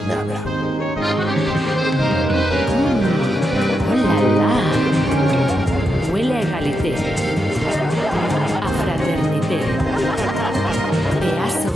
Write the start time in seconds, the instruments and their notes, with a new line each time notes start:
Already playing: tuba G#2, euphonium G#3, trumpet section G#4
0.10 french horn section D#3 C4 G#4, woodwind section D#4 C5
0.27 french horn section D#3 C4 G#4, euphonium G#3, woodwind section D#4 C5, trumpet section G#4, snare
0.44 tuba D#2, euphonium C4, trombone section D#4, trumpet section C5, concert bass drum, snare
0.61 french horn section D#3 C4 G#4, woodwind section D#4 C5
0.78 french horn section D#3 C4 G#4, euphonium C#4, woodwind section D#4 C5, trumpet section C#5
0.95 tuba G#2, trombone section C4, euphonium D#4, trumpet section D#5, concert bass drum, snare
1.13 french horn section D#3 C4 G#4, woodwind section D#4 C5
1.29 french horn section D#3 C4 G#4, euphonium C#4, woodwind section D#4 C5, trumpet section C#5, snare
1.47 tuba D#2, euphonium C4, trombone section C4, trumpet section C5, concert bass drum, snare
1.65 french horn section D#3 C4 G#4, woodwind section D#4 C5
1.81 french horn section D#3 C4 G#4, euphonium C4, woodwind section D#4 C5, trumpet section C5
1.99 tuba G2, euphonium A#3, trombone section D#4, trumpet section A#4, concert bass drum, snare, crash
2.15 french horn section D#3 A#3 C#4, woodwind section D#4 C#5
2.31 french horn section D#3 A#3 C#4, euphonium C4, woodwind section D#4 C#5, trumpet section C5, snare
2.49 tuba G2, euphonium A#3, trombone section C#4, trumpet section A#4, concert bass drum, snare
2.66 french horn section D#3 A#3 C#4, woodwind section D#4 C#5
2.83 french horn section D#3 A#3 C#4, euphonium F3, woodwind section D#4 C#5, trumpet section F4
3.01 tuba G2, euphonium G3, trombone section C4, trumpet section G4, concert bass drum, snare
3.17 french horn section D#3 A#3 C#4, trombone section A#3, woodwind section D#4 C#5
3.34 french horn section D#3 A#3 C#4, trombone section C#4, woodwind section D#4 C#5, snare
3.53 tuba G2, trombone section C4, concert bass drum, snare
3.68 french horn section D#3 A#3 C#4, trombone section A#3, woodwind section D#4 C#5
3.85 french horn section D#3 A#3 C#4, woodwind section D#4 C#5, trombone section D#4
4.04 tuba G#2, euphonium C4, trumpet section C5, concert bass drum, snare, crash
4.20 french horn section D#3 G#3 C4, woodwind section D#4 C5, euphonium D#4, trumpet section D#5
4.36 french horn section D#3 G#3 C4, woodwind section D#4 C5, snare
4.54 tuba D#2, euphonium G#3, trombone section C4, trumpet section G#4, concert bass drum, snare
4.71 french horn section D#3 G#3 C4, euphonium C4, woodwind section D#4 C5, trumpet section C5
4.88 french horn section D#3 G#3 C4, woodwind section D#4 C5
5.05 tuba F2, euphonium C#4, trombone section C#4, trumpet section C#5, concert bass drum, snare
5.23 french horn section G#3 C#4, trombone section A#3, woodwind section F4 C#5
5.40 french horn section G#3 C#4, trombone section G#3, woodwind section F4 C#5, snare
5.56 tuba F2, euphonium A#3, trumpet section A#4, concert bass drum, snare
5.74 euphonium G#3, french horn section G#3 C#4, woodwind section F4 C#5, trumpet section G#4
5.90 french horn section G#3 C#4, woodwind section F4 C#5
6.08 tuba D#2, euphonium G3, trombone section A#3, trumpet section G4, concert bass drum, snare, crash
6.25 french horn section D#3 A#3 D#4, woodwind section D#4 A#4
6.42 french horn section D#3 A#3 D#4, woodwind section D#4 A#4, snare
6.60 tuba A#1, trombone section A#3, concert bass drum, snare
6.77 french horn section D#3 A#3 D#4, woodwind section D#4 A#4
6.93 french horn section D#3 A#3 D#4, trombone section A#3, woodwind section D#4 A#4
7.11 tuba D#2, trombone section C4, concert bass drum, snare
7.28 french horn section D#3 A#3 D#4, woodwind section D#4 A#4
7.44 french horn section D#3 A#3 D#4, trombone section C#4, woodwind section D#4 A#4
7.62 tuba A#1, euphonium G3, trombone section D#4, trumpet section G4, concert bass drum, snare
7.78 french horn section D#3 A#3 D#4, woodwind section D#4 A#4
7.96 french horn section D#3 A#3 D#4, euphonium A#3, trombone section C#4, woodwind section D#4 A#4, trumpet section A#4
8.13 tuba G#2, euphonium G#3, trombone section C4, trumpet section G#4, concert bass drum, snare, crash
8.30 french horn section D#3 C4 D#4, woodwind section D#4 C5
8.46 french horn section D#3 C4 D#4, euphonium G#3, woodwind section D#4 C5, trumpet section G#4, snare
8.63 tuba D#2, euphonium C4, trumpet section C5, concert bass drum, snare
8.81 french horn section D#3 C4 D#4, woodwind section D#4 C5
8.98 french horn section D#3 C4 D#4, euphonium C#4, woodwind section D#4 C5, trumpet section C#5
9.15 tuba G#2, euphonium D#4, trumpet section D#5, concert bass drum, snare
9.32 french horn section D#3 C4 D#4, woodwind section D#4 C5
9.49 french horn section D#3 C4 D#4, euphonium C#4, woodwind section D#4 C5, trumpet section C#5, snare
9.66 tuba D#2, euphonium C4, trumpet section C5, concert bass drum, snare
9.83 french horn section D#3 C4 D#4, woodwind section D#4 C5
10.00 french horn section D#3 C4 D#4, euphonium C4, woodwind section D#4 C5, trumpet section C5
10.17 tuba G2, trombone section A#3, euphonium A#3, trumpet section A#4, concert bass drum, snare, crash
10.35 french horn section D#3 C#4 D#4, woodwind section D#4 C#5
10.50 french horn section D#3 C#4 D#4, euphonium C4, woodwind section D#4 C#5, trumpet section C5, snare
10.68 tuba G2, euphonium A#3, trumpet section A#4, concert bass drum, snare
10.85 french horn section D#3 C#4 D#4, woodwind section D#4 C#5
11.03 french horn section D#3 C#4 D#4, euphonium F3, woodwind section D#4 C#5, trumpet section F4
11.20 tuba G2, euphonium G3, trombone section D#4, trumpet section G4, concert bass drum, snare
11.37 french horn section D#3 C#4 D#4, trombone section C#4, woodwind section D#4 C#5
11.53 french horn section D#3 C#4 D#4, woodwind section D#4 C#5, trombone section D#4, snare